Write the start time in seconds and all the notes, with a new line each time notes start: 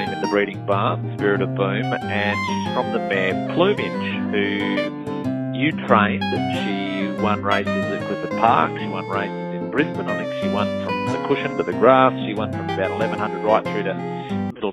0.06 D#3 A#3 D#4 G4 G5
0.23 A#3 D#4 G4 A#5
0.53 A#2
0.71 A#2 A#3 D#4 G4
0.88 A#3 D#4 G4
1.03 A#3 D#4 G4
1.19 C#3
1.36 C3 A#3 E4 G4
1.83 F#5
2.01 G2 G3 A#3 E4 G4 G5
2.17 G#5
2.32 A#3 E4 G4 C6
2.48 G3 A#5
2.65 F3 G#3 C4 G4 G#5
2.82 G#3 C4 G4 G5
2.96 F5
3.13 C3 D#5
3.30 C3 G#3 C4 G4 F5
3.47 C#5
3.61 A#4
3.77 F3 B3 D4 C5
3.94 G2 G3 B4
4.11 F3 B3 D4
4.26 F4
4.42 A4
4.60 D3 F3 B3 D4 B4
4.77 D5
5.07 D3 G3 C4 E4
5.24 C3
5.71 G3 C4 E4
5.88 G2 G3
6.20 G3 C4 E4 G#5
6.36 C3 F#5
6.53 C3 G3 C4 E4 G5
6.71 F5
6.86 E5
7.01 G3 C4 E4 C#5
7.18 G2 G3 C5
7.35 G3 C4 E4
7.51 E5
7.65 G3 D#5
7.82 D#3 G#3 C#4 F4
8.00 D#3 C#5
8.31 G#3 C#4 F4 C5
8.48 A#2 D#3 A#4
8.64 G#4
8.79 G#3 C#4 F4 A4
9.13 F3 C4 D#4 A4
9.61 C4 D#4 A4
9.78 C3 F3
9.94 F3
10.08 C4 D#4 A4 D#5
10.23 D5
10.42 G2 F3 G3 B3 D4
10.58 G3
10.89 F3 B3 D4 B4
11.07 C#3
11.38 F3 B3 D4 C5
11.72 C3 G3 A#3 E4 A#4
12.20 G3 A#3 E4
12.36 G2 C3
12.53 E3 G3 A#3 E4
12.68 G4
12.84 G#4
13.01 F3 C4 D#4 G#4
13.18 F3
13.47 C4 D#4 G#4 A#4
13.65 C3 F3 C5
13.96 C4 D#4 G#4
14.29 G2 F3 G3 B3 D4 G4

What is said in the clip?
him in the breeding barn, Spirit of Boom, and she's from the mare Plumage, who you trained. She won races at Clifford Park. She won races in Brisbane. I think she won from the cushion to the grass. She won from about 1100 right through to middle